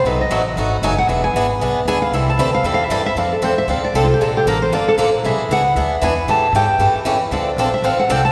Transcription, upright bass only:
0.04 B1
0.30 A1
0.56 G#1
0.82 F#1
1.07 E1
1.33 G#1
1.59 B1
1.74 muted upright bass stroke
1.85 D2
2.11 C2
2.38 D2
2.63 E2
2.89 G2
3.16 F2
3.41 E2
3.67 D2
3.82 muted upright bass stroke
3.94 C2
4.20 A#1
4.46 A1
4.71 G1
4.98 A1
5.23 B1
5.38 muted upright bass stroke
5.49 C#2
5.76 D2
6.02 E2
6.26 A2
6.52 G#2
6.78 G2
6.93 muted upright bass stroke
7.04 E2
7.31 D2
7.56 A#1
7.82 A1
7.97 muted upright bass stroke
8.08 C2

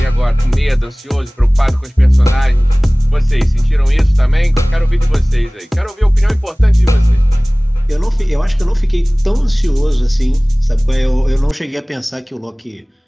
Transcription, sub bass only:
Already playing: D1
1.39 F1
1.97 C2
2.26 F1
2.84 D1
3.70 F1
3.99 G1
4.28 D1
6.01 F1
6.59 A1
6.87 A1
7.16 F1
7.33 D1
7.46 D1

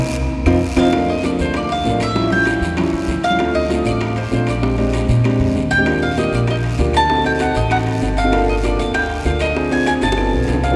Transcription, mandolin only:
0.79 F5
1.09 D#5
1.24 D5
1.41 C5
1.56 D5
1.72 F5
2.02 E5
2.32 G5
3.24 F5
3.55 D#5
3.86 D5
4.17 C5
4.34 C5
4.49 D5
5.71 G5
6.03 F5
6.18 D#5
6.35 D5
6.51 D#5
6.97 A5
7.26 G5
7.41 F#5
7.56 D#5
7.71 F#5
8.18 F5
8.49 D#5
8.65 D5
8.79 F5
8.94 G5
9.26 F5
9.41 D#5
9.72 G#5
9.87 G#5
10.03 A5
10.64 F5

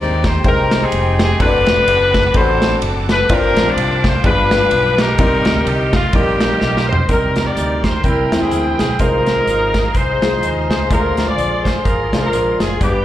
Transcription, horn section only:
Already playing: D#4 G4 D5
0.26 C5
0.46 D#4 G4 A#4
0.83 C4 D#4 G#4
1.22 G#4
1.41 D4 B4
2.35 A4 C5
3.11 B4
3.31 D4 F4 A#4
3.69 F4 D5
4.07 C5
4.25 D4 F4 B4
5.00 D#4 G4 A#4
5.67 G4
5.95 F4
6.14 A#3 D#4 G4
6.90 C5
7.10 D#4 G4 A#4
7.45 G4 A#4 D5
7.83 C5
8.04 E4 A#4 G5
8.41 E4 G#4
8.78 G#4
9.00 D#4 F4 A#4
9.95 D#4 G#4 C5
10.70 C5
10.92 F4 A#4
11.29 F4 G#4 D5
11.66 C5
11.86 F4 A#4
12.24 F4 A#4
12.61 G#4
12.81 B3 D4 G4

